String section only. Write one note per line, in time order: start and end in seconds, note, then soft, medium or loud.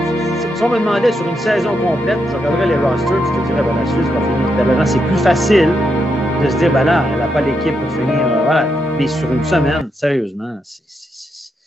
0.00 0.90 D#3 medium
0.00 0.90 F#3 medium
0.00 9.81 A#3 medium
0.00 3.26 F4 medium
0.00 9.81 A#4 medium
0.91 8.35 C3 medium
1.22 8.35 G#3 medium
2.90 9.81 D#4 medium
8.35 9.81 D#3 medium
9.39 9.81 F3 medium
9.69 9.81 F4 medium